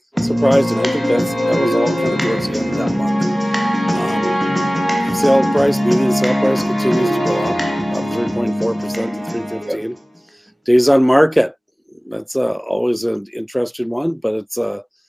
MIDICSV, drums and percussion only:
0, 0, Header, 1, 2, 480
1, 0, Start_track
1, 0, Key_signature, -5, "minor"
1, 0, Tempo, 674157
1, 124, Time_signature, 4, 2, 24, 8
1, 8706, End_track
2, 0, Start_track
2, 0, Title_t, "Drums"
2, 122, Note_on_c, 9, 36, 105
2, 129, Note_on_c, 9, 82, 39
2, 194, Note_off_c, 9, 36, 0
2, 200, Note_off_c, 9, 82, 0
2, 264, Note_on_c, 9, 82, 20
2, 335, Note_off_c, 9, 82, 0
2, 364, Note_on_c, 9, 63, 82
2, 370, Note_on_c, 9, 82, 71
2, 435, Note_off_c, 9, 63, 0
2, 441, Note_off_c, 9, 82, 0
2, 503, Note_on_c, 9, 82, 31
2, 575, Note_off_c, 9, 82, 0
2, 603, Note_on_c, 9, 26, 97
2, 610, Note_on_c, 9, 82, 39
2, 674, Note_off_c, 9, 26, 0
2, 681, Note_off_c, 9, 82, 0
2, 743, Note_on_c, 9, 82, 22
2, 814, Note_off_c, 9, 82, 0
2, 842, Note_on_c, 9, 36, 52
2, 847, Note_on_c, 9, 63, 33
2, 847, Note_on_c, 9, 82, 67
2, 849, Note_on_c, 9, 62, 60
2, 914, Note_off_c, 9, 36, 0
2, 918, Note_off_c, 9, 63, 0
2, 919, Note_off_c, 9, 82, 0
2, 921, Note_off_c, 9, 62, 0
2, 982, Note_on_c, 9, 82, 30
2, 1053, Note_off_c, 9, 82, 0
2, 1087, Note_on_c, 9, 63, 73
2, 1088, Note_on_c, 9, 82, 38
2, 1159, Note_off_c, 9, 63, 0
2, 1159, Note_off_c, 9, 82, 0
2, 1223, Note_on_c, 9, 82, 21
2, 1294, Note_off_c, 9, 82, 0
2, 1327, Note_on_c, 9, 63, 68
2, 1328, Note_on_c, 9, 82, 67
2, 1399, Note_off_c, 9, 63, 0
2, 1399, Note_off_c, 9, 82, 0
2, 1464, Note_on_c, 9, 82, 30
2, 1467, Note_on_c, 9, 62, 47
2, 1535, Note_off_c, 9, 82, 0
2, 1538, Note_off_c, 9, 62, 0
2, 1562, Note_on_c, 9, 63, 56
2, 1563, Note_on_c, 9, 26, 102
2, 1570, Note_on_c, 9, 82, 43
2, 1634, Note_off_c, 9, 26, 0
2, 1634, Note_off_c, 9, 63, 0
2, 1641, Note_off_c, 9, 82, 0
2, 1698, Note_on_c, 9, 36, 101
2, 1707, Note_on_c, 9, 82, 21
2, 1769, Note_off_c, 9, 36, 0
2, 1778, Note_off_c, 9, 82, 0
2, 1806, Note_on_c, 9, 64, 83
2, 1810, Note_on_c, 9, 82, 71
2, 1877, Note_off_c, 9, 64, 0
2, 1881, Note_off_c, 9, 82, 0
2, 1941, Note_on_c, 9, 62, 46
2, 1947, Note_on_c, 9, 82, 28
2, 2012, Note_off_c, 9, 62, 0
2, 2018, Note_off_c, 9, 82, 0
2, 2043, Note_on_c, 9, 36, 106
2, 2052, Note_on_c, 9, 82, 39
2, 2114, Note_off_c, 9, 36, 0
2, 2123, Note_off_c, 9, 82, 0
2, 2187, Note_on_c, 9, 82, 22
2, 2258, Note_off_c, 9, 82, 0
2, 2285, Note_on_c, 9, 63, 74
2, 2292, Note_on_c, 9, 82, 78
2, 2356, Note_off_c, 9, 63, 0
2, 2363, Note_off_c, 9, 82, 0
2, 2426, Note_on_c, 9, 82, 31
2, 2497, Note_off_c, 9, 82, 0
2, 2523, Note_on_c, 9, 26, 101
2, 2530, Note_on_c, 9, 82, 43
2, 2594, Note_off_c, 9, 26, 0
2, 2602, Note_off_c, 9, 82, 0
2, 2666, Note_on_c, 9, 82, 23
2, 2738, Note_off_c, 9, 82, 0
2, 2766, Note_on_c, 9, 62, 70
2, 2770, Note_on_c, 9, 63, 35
2, 2772, Note_on_c, 9, 82, 75
2, 2837, Note_off_c, 9, 62, 0
2, 2842, Note_off_c, 9, 63, 0
2, 2844, Note_off_c, 9, 82, 0
2, 2905, Note_on_c, 9, 82, 33
2, 2977, Note_off_c, 9, 82, 0
2, 3012, Note_on_c, 9, 82, 41
2, 3083, Note_off_c, 9, 82, 0
2, 3139, Note_on_c, 9, 62, 33
2, 3139, Note_on_c, 9, 64, 90
2, 3146, Note_on_c, 9, 82, 22
2, 3210, Note_off_c, 9, 62, 0
2, 3211, Note_off_c, 9, 64, 0
2, 3217, Note_off_c, 9, 82, 0
2, 3241, Note_on_c, 9, 64, 96
2, 3252, Note_on_c, 9, 82, 77
2, 3313, Note_off_c, 9, 64, 0
2, 3323, Note_off_c, 9, 82, 0
2, 3380, Note_on_c, 9, 63, 72
2, 3386, Note_on_c, 9, 82, 33
2, 3451, Note_off_c, 9, 63, 0
2, 3457, Note_off_c, 9, 82, 0
2, 3484, Note_on_c, 9, 26, 99
2, 3492, Note_on_c, 9, 82, 45
2, 3556, Note_off_c, 9, 26, 0
2, 3563, Note_off_c, 9, 82, 0
2, 3620, Note_on_c, 9, 36, 103
2, 3621, Note_on_c, 9, 62, 50
2, 3626, Note_on_c, 9, 82, 21
2, 3691, Note_off_c, 9, 36, 0
2, 3692, Note_off_c, 9, 62, 0
2, 3697, Note_off_c, 9, 82, 0
2, 3727, Note_on_c, 9, 62, 63
2, 3730, Note_on_c, 9, 82, 76
2, 3798, Note_off_c, 9, 62, 0
2, 3801, Note_off_c, 9, 82, 0
2, 3860, Note_on_c, 9, 63, 60
2, 3866, Note_on_c, 9, 82, 32
2, 3931, Note_off_c, 9, 63, 0
2, 3937, Note_off_c, 9, 82, 0
2, 3965, Note_on_c, 9, 36, 117
2, 3971, Note_on_c, 9, 82, 42
2, 4037, Note_off_c, 9, 36, 0
2, 4042, Note_off_c, 9, 82, 0
2, 4107, Note_on_c, 9, 82, 24
2, 4179, Note_off_c, 9, 82, 0
2, 4207, Note_on_c, 9, 63, 82
2, 4210, Note_on_c, 9, 82, 81
2, 4278, Note_off_c, 9, 63, 0
2, 4281, Note_off_c, 9, 82, 0
2, 4346, Note_on_c, 9, 82, 30
2, 4417, Note_off_c, 9, 82, 0
2, 4443, Note_on_c, 9, 26, 98
2, 4450, Note_on_c, 9, 82, 47
2, 4514, Note_off_c, 9, 26, 0
2, 4521, Note_off_c, 9, 82, 0
2, 4586, Note_on_c, 9, 82, 22
2, 4657, Note_off_c, 9, 82, 0
2, 4686, Note_on_c, 9, 36, 61
2, 4687, Note_on_c, 9, 62, 61
2, 4690, Note_on_c, 9, 63, 33
2, 4692, Note_on_c, 9, 82, 82
2, 4758, Note_off_c, 9, 36, 0
2, 4759, Note_off_c, 9, 62, 0
2, 4761, Note_off_c, 9, 63, 0
2, 4763, Note_off_c, 9, 82, 0
2, 4828, Note_on_c, 9, 82, 34
2, 4899, Note_off_c, 9, 82, 0
2, 4923, Note_on_c, 9, 63, 83
2, 4932, Note_on_c, 9, 82, 40
2, 4994, Note_off_c, 9, 63, 0
2, 5004, Note_off_c, 9, 82, 0
2, 5067, Note_on_c, 9, 82, 23
2, 5138, Note_off_c, 9, 82, 0
2, 5161, Note_on_c, 9, 63, 64
2, 5173, Note_on_c, 9, 82, 73
2, 5232, Note_off_c, 9, 63, 0
2, 5244, Note_off_c, 9, 82, 0
2, 5301, Note_on_c, 9, 62, 44
2, 5308, Note_on_c, 9, 82, 36
2, 5373, Note_off_c, 9, 62, 0
2, 5379, Note_off_c, 9, 82, 0
2, 5404, Note_on_c, 9, 63, 60
2, 5407, Note_on_c, 9, 26, 102
2, 5414, Note_on_c, 9, 82, 44
2, 5475, Note_off_c, 9, 63, 0
2, 5479, Note_off_c, 9, 26, 0
2, 5486, Note_off_c, 9, 82, 0
2, 5541, Note_on_c, 9, 36, 96
2, 5551, Note_on_c, 9, 82, 22
2, 5612, Note_off_c, 9, 36, 0
2, 5622, Note_off_c, 9, 82, 0
2, 5642, Note_on_c, 9, 64, 77
2, 5655, Note_on_c, 9, 82, 72
2, 5713, Note_off_c, 9, 64, 0
2, 5726, Note_off_c, 9, 82, 0
2, 5777, Note_on_c, 9, 62, 45
2, 5789, Note_on_c, 9, 82, 32
2, 5848, Note_off_c, 9, 62, 0
2, 5860, Note_off_c, 9, 82, 0
2, 5886, Note_on_c, 9, 36, 107
2, 5895, Note_on_c, 9, 82, 41
2, 5957, Note_off_c, 9, 36, 0
2, 5966, Note_off_c, 9, 82, 0
2, 6029, Note_on_c, 9, 82, 23
2, 6100, Note_off_c, 9, 82, 0
2, 6123, Note_on_c, 9, 63, 70
2, 6135, Note_on_c, 9, 82, 80
2, 6195, Note_off_c, 9, 63, 0
2, 6206, Note_off_c, 9, 82, 0
2, 6258, Note_on_c, 9, 64, 72
2, 6269, Note_on_c, 9, 82, 32
2, 6329, Note_off_c, 9, 64, 0
2, 6340, Note_off_c, 9, 82, 0
2, 6369, Note_on_c, 9, 26, 96
2, 6376, Note_on_c, 9, 82, 46
2, 6440, Note_off_c, 9, 26, 0
2, 6447, Note_off_c, 9, 82, 0
2, 6508, Note_on_c, 9, 82, 23
2, 6580, Note_off_c, 9, 82, 0
2, 6600, Note_on_c, 9, 63, 32
2, 6602, Note_on_c, 9, 62, 60
2, 6614, Note_on_c, 9, 82, 80
2, 6671, Note_off_c, 9, 63, 0
2, 6673, Note_off_c, 9, 62, 0
2, 6686, Note_off_c, 9, 82, 0
2, 6748, Note_on_c, 9, 82, 35
2, 6819, Note_off_c, 9, 82, 0
2, 6854, Note_on_c, 9, 82, 44
2, 6925, Note_off_c, 9, 82, 0
2, 6978, Note_on_c, 9, 64, 78
2, 6984, Note_on_c, 9, 62, 33
2, 6988, Note_on_c, 9, 82, 23
2, 7049, Note_off_c, 9, 64, 0
2, 7055, Note_off_c, 9, 62, 0
2, 7059, Note_off_c, 9, 82, 0
2, 7080, Note_on_c, 9, 64, 91
2, 7092, Note_on_c, 9, 82, 80
2, 7151, Note_off_c, 9, 64, 0
2, 7163, Note_off_c, 9, 82, 0
2, 7219, Note_on_c, 9, 63, 77
2, 7225, Note_on_c, 9, 82, 36
2, 7290, Note_off_c, 9, 63, 0
2, 7296, Note_off_c, 9, 82, 0
2, 7324, Note_on_c, 9, 26, 96
2, 7332, Note_on_c, 9, 82, 48
2, 7396, Note_off_c, 9, 26, 0
2, 7403, Note_off_c, 9, 82, 0
2, 7458, Note_on_c, 9, 36, 100
2, 7461, Note_on_c, 9, 62, 48
2, 7465, Note_on_c, 9, 82, 20
2, 7530, Note_off_c, 9, 36, 0
2, 7533, Note_off_c, 9, 62, 0
2, 7536, Note_off_c, 9, 82, 0
2, 7563, Note_on_c, 9, 62, 66
2, 7571, Note_on_c, 9, 82, 74
2, 7635, Note_off_c, 9, 62, 0
2, 7642, Note_off_c, 9, 82, 0
2, 7705, Note_on_c, 9, 63, 61
2, 7706, Note_on_c, 9, 82, 33
2, 7776, Note_off_c, 9, 63, 0
2, 7778, Note_off_c, 9, 82, 0
2, 8706, End_track
0, 0, End_of_file